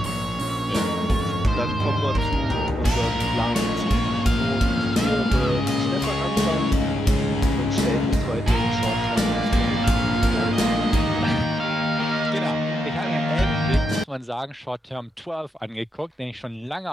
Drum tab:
CC |----------------|x---------------|----------------|----------------|
RD |----------------|--x-x-x-x-x-x-x-|x-x-x-x-x-x-x-x-|x-x-x-x-x-x-x-x-|
HH |o-o-o-o---------|----------------|----------------|----------------|
SD |----o-----------|-o--o-------o---|----o-------o---|----o-------o---|
T1 |--------o-------|----------------|----------------|----------------|
T2 |----------o-----|----------------|----------------|----------------|
FT |--------------oo|----------------|----------------|----------------|
BD |------o-o---oo--|o-----o-o-o---o-|------o-o-o---o-|o-----o-o-o---o-|

CC |----------------|
RD |----------------|
HH |----------------|
SD |---------------o|
T1 |----------------|
T2 |----------------|
FT |----------------|
BD |------------o-o-|